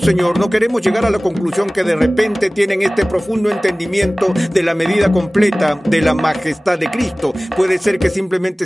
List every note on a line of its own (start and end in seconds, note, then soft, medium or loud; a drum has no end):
0.02 0.36 E3 medium
0.02 bombo low medium
0.02 cowbell medium
0.02 djembe slap soft
0.02 djembe bass medium
0.02 low conga medium
0.19 bombo rim medium
0.35 0.85 F#3 medium
0.35 cowbell soft
0.35 djembe slap medium
0.35 high conga medium
0.53 djembe slap soft
0.53 djembe tone medium
0.69 cowbell soft
0.69 high conga soft
0.86 1.00 G#3 medium
0.86 bombo rim medium
0.86 djembe slap soft
0.86 high conga medium
1.01 1.36 G#3 medium
1.01 bombo rim soft
1.01 bombo low medium
1.01 cowbell soft
1.01 djembe slap medium
1.01 djembe bass medium
1.01 low conga medium
1.19 cowbell soft
1.19 djembe tone soft
1.35 1.83 F#3 medium
1.35 djembe slap soft
1.35 high conga medium
1.52 bombo rim medium
1.52 cowbell soft
1.69 djembe slap medium
1.84 2.02 G#3 medium
1.84 cowbell soft
2.01 3.01 B3 medium
2.01 bombo low medium
2.01 cowbell medium
2.01 djembe slap soft
2.01 djembe bass medium
2.01 low conga medium
2.19 bombo rim medium
2.35 cowbell soft
2.35 djembe slap medium
2.35 high conga medium
2.51 djembe slap soft
2.51 djembe tone soft
2.68 cowbell soft
2.68 high conga soft
2.85 bombo rim medium
2.85 djembe slap soft
2.85 high conga medium
3.02 bombo rim soft
3.02 bombo low medium
3.02 cowbell soft
3.02 djembe slap medium
3.02 djembe bass medium
3.02 low conga medium
3.19 cowbell soft
3.19 djembe tone medium
3.35 djembe slap soft
3.35 high conga medium
3.52 bombo rim medium
3.52 cowbell soft
3.68 djembe slap medium
3.85 cowbell soft
3.85 djembe tone medium
3.85 high conga soft
4.01 4.28 F#3 medium
4.01 bombo low medium
4.01 cowbell medium
4.01 djembe slap soft
4.01 djembe bass medium
4.01 low conga medium
4.18 bombo rim medium
4.28 4.38 F#3 medium
4.36 4.88 E3 medium
4.36 cowbell soft
4.36 high conga medium
4.52 djembe slap soft
4.52 djembe tone medium
4.69 cowbell soft
4.69 high conga soft
4.85 5.03 F#3 medium
4.85 bombo rim medium
4.85 djembe slap soft
4.85 high conga soft
5.01 bombo rim soft
5.01 bombo low loud
5.01 cowbell soft
5.01 djembe slap medium
5.01 djembe bass medium
5.01 low conga medium
5.06 5.40 F#3 medium
5.18 cowbell soft
5.18 djembe tone medium
5.35 5.56 G#3 medium
5.35 djembe slap soft
5.35 high conga medium
5.52 5.86 F#3 medium
5.52 bombo rim medium
5.52 cowbell soft
5.68 djembe slap medium
5.85 6.06 G#3 medium
5.85 cowbell soft
5.85 djembe tone medium
5.85 high conga soft
6.01 7.03 B3 medium
6.01 bombo low loud
6.01 cowbell medium
6.01 djembe bass medium
6.01 low conga medium
6.19 bombo rim medium
6.35 cowbell soft
6.35 djembe slap medium
6.35 high conga medium
6.52 bombo rim soft
6.52 djembe slap soft
6.52 djembe tone medium
6.68 cowbell soft
6.85 bombo rim medium
6.85 djembe slap soft
6.85 high conga soft
7.00 bombo low loud
7.00 cowbell soft
7.00 djembe slap medium
7.00 high conga soft
7.00 djembe bass medium
7.00 low conga medium
7.17 bombo rim soft
7.17 cowbell soft
7.17 djembe tone medium
7.34 bombo rim soft
7.34 high conga medium
7.34 djembe bass soft
7.51 bombo rim medium
7.51 cowbell soft
7.51 high conga soft
7.51 djembe bass soft
7.68 bombo rim soft
7.68 djembe slap medium
7.84 cowbell soft
7.84 djembe slap medium
7.84 high conga soft
8.01 bombo low loud
8.01 cowbell medium
8.01 djembe slap soft
8.01 djembe bass medium
8.01 low conga medium